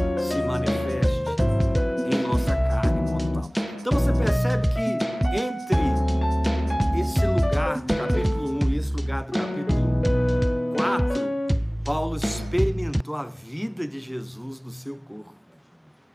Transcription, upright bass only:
0.00 0.99 D#2 medium
1.02 1.30 D#2 loud
1.39 1.66 G#1 medium
2.48 2.75 C2 loud
2.84 3.38 C#2 loud
3.91 4.19 B1 loud
4.28 4.55 B1 medium
5.72 6.77 D2 loud
6.80 7.08 D2 medium
7.17 7.44 F#2 loud
7.53 7.80 D2 medium
7.90 8.17 D3 loud
8.25 8.53 D2 medium
8.62 9.16 C#2 loud
9.69 9.97 B1 medium
10.06 10.33 B1 medium
11.50 12.55 A1 medium
12.58 12.86 A1 medium
12.95 13.01 D2 medium

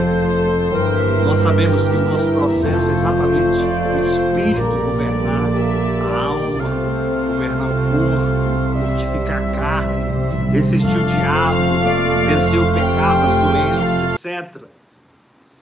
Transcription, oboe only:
0.00 0.68 C5 medium
0.73 2.33 A#4 medium
2.62 4.58 C5 medium
4.56 6.61 D5 soft
6.59 8.73 F5 soft
8.73 10.47 E5 soft
10.83 13.77 F5 medium
13.81 14.17 F5 medium

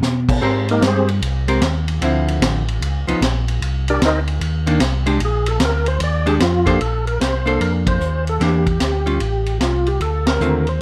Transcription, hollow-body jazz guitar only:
0.41 1.03 G#3 medium
0.41 1.03 C4 medium
0.41 1.03 G4 medium
0.41 1.03 A#4 medium
1.48 1.60 G#3 medium
1.48 1.61 C4 medium
1.48 1.61 G4 medium
1.48 1.61 A#4 medium
2.01 2.62 D3 medium
2.01 2.63 F3 medium
2.01 2.63 C4 medium
2.01 2.63 E4 medium
3.07 3.20 F3 medium
3.07 3.20 B3 medium
3.07 3.21 D#4 medium
4.67 4.79 D#3 medium
4.67 4.80 A#3 medium
4.67 4.80 D4 medium
5.06 5.19 G#3 medium
5.06 5.19 D4 medium
5.06 5.19 G4 medium
6.26 6.39 G#3 medium
6.26 6.39 D4 medium
6.26 6.39 G4 medium
6.66 6.79 A#3 medium
6.66 6.79 D4 medium
6.66 6.79 A4 medium
6.66 6.79 C5 medium
7.46 7.97 A#3 medium
7.46 7.97 D4 medium
7.46 7.98 A4 medium
7.46 7.98 C5 medium
8.40 8.64 E3 medium
8.40 8.64 A#3 medium
8.40 8.64 D4 medium
8.40 8.64 G4 medium
9.06 9.19 G3 medium
9.06 9.19 C#4 medium
9.06 9.19 F4 medium
10.41 10.64 D3 medium
10.41 10.65 A3 medium
10.41 10.65 C4 medium
10.41 10.65 F4 medium

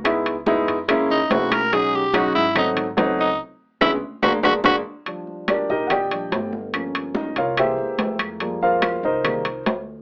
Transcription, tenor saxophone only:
1.11 1.33 D#4 medium
1.32 1.54 F#4 medium
1.53 1.75 A#4 medium
1.74 1.98 G#4 medium
1.96 2.17 G4 medium
2.16 2.35 F#4 medium
2.36 2.55 E4 loud
2.58 2.70 D#4 medium
3.21 3.39 D#4 medium
3.82 3.92 E4 medium
4.23 4.33 F#4 medium
4.45 4.55 F#4 medium
4.66 4.76 F#4 loud

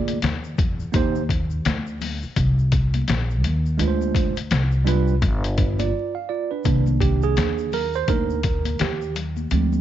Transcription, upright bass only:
0.00 0.19 D2 loud
0.22 0.56 D#2 medium
0.58 0.92 E2 medium
0.94 1.62 D#2 loud
1.65 2.20 D2 medium
2.23 muted upright bass stroke soft
2.36 3.04 C2 loud
3.08 3.44 A#1 medium
3.44 3.78 D#2 medium
3.79 4.47 D2 medium
4.51 5.19 C2 loud
5.22 5.90 G1 loud
6.65 7.33 C2 loud
7.37 8.05 D#2 medium
8.08 8.76 D2 loud
8.80 9.48 D#2 medium
9.51 9.80 D2 loud

